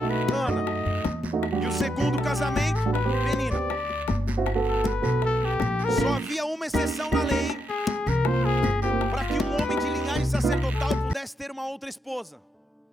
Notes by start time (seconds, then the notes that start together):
Already playing: B1 A4
0.00 A3 D#4 F#4
0.09 B4, high bongo, high conga, claves
0.28 high bongo, high conga, short guiro
0.47 F#2 A3 D#4 F#4 D#5, high conga, short guiro
0.67 high bongo, high conga, long guiro, claves
0.85 F#2, high bongo, high conga
1.04 E2, high bongo, low bongo, high conga, short guiro
1.23 high bongo, high conga, short guiro
1.33 A3 D#4 F#4
1.43 high bongo, high conga, long guiro, claves
1.52 G3 D4 F#4
1.62 A4, high bongo, high conga
1.80 B4, high bongo, high conga, short guiro
1.99 B1 G3 D4 F#4, high bongo, high conga, short guiro, claves
2.18 A4, high bongo, high conga, long guiro
2.36 G4, high conga
2.56 A1, high bongo, low bongo, high conga, short guiro, claves
2.75 A4, high bongo, short guiro
2.85 G3 D4 F#4
2.93 B4, high bongo, high conga, long guiro
3.05 B3 C4 G4
3.13 C5, high bongo, high conga, claves
3.32 high bongo, high conga, short guiro
3.50 D2 B3 C4 G4 D5, high conga, short guiro
3.70 high bongo, high conga, long guiro, claves
3.89 high bongo, high conga
4.08 G1, high bongo, low bongo, high conga, short guiro
4.27 high bongo, high conga, short guiro
4.37 C4 E4 F#4
4.46 high bongo, high conga, long guiro, claves
4.55 B3 F#4 A4
4.65 A4, high bongo, high conga
4.84 B4, high bongo, high conga, short guiro
5.02 B1 B3 F#4 A4, high bongo, high conga, short guiro, claves
5.22 A4, high bongo, high conga, long guiro
5.43 G4, high conga
5.60 A#1, high bongo, low bongo, high conga, short guiro, claves
5.79 high bongo, short guiro
5.84 A#4
5.88 B3 F#4 A4
5.97 A#1 A#3 C#4 F4 A#4, low bongo, high conga, long guiro, claves
6.73 D#2 C#4 D#4 G4 A#4, low bongo, high conga, long guiro, claves
7.11 D#2 C#4 D#4 G4 A#4, low bongo, high conga, long guiro, claves
7.30 D#2 C#4 D#4 G4 A#4, low bongo, high conga, long guiro, claves
7.50 high bongo, high conga, long guiro, claves
7.69 G#4, high conga
7.87 high bongo, high conga, short guiro
8.06 C2 A#4, high bongo, high conga, low conga, short guiro, claves
8.25 A#3 C4 F4 C5, high bongo, high conga, long guiro
8.44 G#4, high bongo, high conga
8.63 G1, high bongo, low bongo, high conga, short guiro, claves
8.82 A#3 C4 F4 G4, high bongo, high conga, short guiro
8.91 A#3 C4 F4
9.01 high bongo, high conga, long guiro
9.19 F4, high conga, claves
9.29 B3 D#4 F4
9.40 G4, high bongo, high conga, short guiro
9.58 D#2 B4, high bongo, high conga, short guiro
9.68 B3 D#4 G4
9.77 high bongo, high conga, long guiro, claves
9.96 high bongo, high conga
10.15 C2, high bongo, low bongo, high conga, short guiro
10.34 high bongo, high conga, short guiro
10.43 B3 D#4 F4
10.52 high bongo, high conga, long guiro, claves
10.73 A4, high conga
10.90 high bongo, high conga, short guiro
11.10 G2, high bongo, short guiro